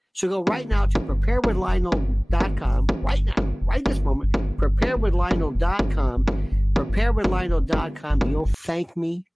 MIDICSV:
0, 0, Header, 1, 3, 480
1, 0, Start_track
1, 0, Tempo, 483871
1, 465, Time_signature, 4, 2, 24, 8
1, 8476, End_track
2, 0, Start_track
2, 0, Title_t, "Analog synth bass"
2, 0, Program_c, 0, 38
2, 705, Note_on_c, 0, 31, 93
2, 993, Note_off_c, 0, 31, 0
2, 1077, Note_on_c, 0, 31, 83
2, 1357, Note_off_c, 0, 31, 0
2, 1426, Note_on_c, 0, 31, 84
2, 1580, Note_off_c, 0, 31, 0
2, 1666, Note_on_c, 0, 29, 75
2, 1820, Note_off_c, 0, 29, 0
2, 1906, Note_on_c, 0, 31, 94
2, 2194, Note_off_c, 0, 31, 0
2, 2277, Note_on_c, 0, 31, 86
2, 2556, Note_off_c, 0, 31, 0
2, 2625, Note_on_c, 0, 31, 94
2, 2914, Note_off_c, 0, 31, 0
2, 2997, Note_on_c, 0, 31, 79
2, 3277, Note_off_c, 0, 31, 0
2, 3346, Note_on_c, 0, 31, 86
2, 3500, Note_off_c, 0, 31, 0
2, 3585, Note_on_c, 0, 29, 75
2, 3739, Note_off_c, 0, 29, 0
2, 3826, Note_on_c, 0, 31, 93
2, 4114, Note_off_c, 0, 31, 0
2, 4197, Note_on_c, 0, 31, 90
2, 4477, Note_off_c, 0, 31, 0
2, 4546, Note_on_c, 0, 31, 93
2, 4834, Note_off_c, 0, 31, 0
2, 4918, Note_on_c, 0, 31, 82
2, 5197, Note_off_c, 0, 31, 0
2, 5266, Note_on_c, 0, 31, 85
2, 5420, Note_off_c, 0, 31, 0
2, 5506, Note_on_c, 0, 29, 78
2, 5659, Note_off_c, 0, 29, 0
2, 5746, Note_on_c, 0, 31, 96
2, 6034, Note_off_c, 0, 31, 0
2, 6117, Note_on_c, 0, 31, 88
2, 6397, Note_off_c, 0, 31, 0
2, 6466, Note_on_c, 0, 31, 96
2, 6754, Note_off_c, 0, 31, 0
2, 6836, Note_on_c, 0, 31, 84
2, 7116, Note_off_c, 0, 31, 0
2, 7186, Note_on_c, 0, 31, 83
2, 7340, Note_off_c, 0, 31, 0
2, 7425, Note_on_c, 0, 29, 78
2, 7579, Note_off_c, 0, 29, 0
2, 7666, Note_on_c, 0, 31, 98
2, 7745, Note_off_c, 0, 31, 0
2, 8036, Note_on_c, 0, 31, 96
2, 8316, Note_off_c, 0, 31, 0
2, 8384, Note_on_c, 0, 31, 93
2, 8476, Note_off_c, 0, 31, 0
2, 8476, End_track
3, 0, Start_track
3, 0, Title_t, "Drums"
3, 466, Note_on_c, 9, 36, 103
3, 565, Note_off_c, 9, 36, 0
3, 946, Note_on_c, 9, 36, 98
3, 1045, Note_off_c, 9, 36, 0
3, 1426, Note_on_c, 9, 36, 106
3, 1525, Note_off_c, 9, 36, 0
3, 1906, Note_on_c, 9, 36, 106
3, 2005, Note_off_c, 9, 36, 0
3, 2386, Note_on_c, 9, 36, 107
3, 2485, Note_off_c, 9, 36, 0
3, 2866, Note_on_c, 9, 36, 108
3, 2965, Note_off_c, 9, 36, 0
3, 3346, Note_on_c, 9, 36, 113
3, 3445, Note_off_c, 9, 36, 0
3, 3826, Note_on_c, 9, 36, 112
3, 3925, Note_off_c, 9, 36, 0
3, 4306, Note_on_c, 9, 36, 108
3, 4405, Note_off_c, 9, 36, 0
3, 4786, Note_on_c, 9, 36, 109
3, 4885, Note_off_c, 9, 36, 0
3, 5266, Note_on_c, 9, 36, 111
3, 5365, Note_off_c, 9, 36, 0
3, 5746, Note_on_c, 9, 36, 112
3, 5845, Note_off_c, 9, 36, 0
3, 6226, Note_on_c, 9, 36, 105
3, 6325, Note_off_c, 9, 36, 0
3, 6706, Note_on_c, 9, 36, 104
3, 6805, Note_off_c, 9, 36, 0
3, 7185, Note_on_c, 9, 36, 115
3, 7285, Note_off_c, 9, 36, 0
3, 7665, Note_on_c, 9, 36, 113
3, 7764, Note_off_c, 9, 36, 0
3, 8145, Note_on_c, 9, 36, 102
3, 8244, Note_off_c, 9, 36, 0
3, 8476, End_track
0, 0, End_of_file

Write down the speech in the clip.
So go right now to preparewithlionel.com right now, right this moment, preparewithlionel.com, preparewithlionel.com. You'll thank me.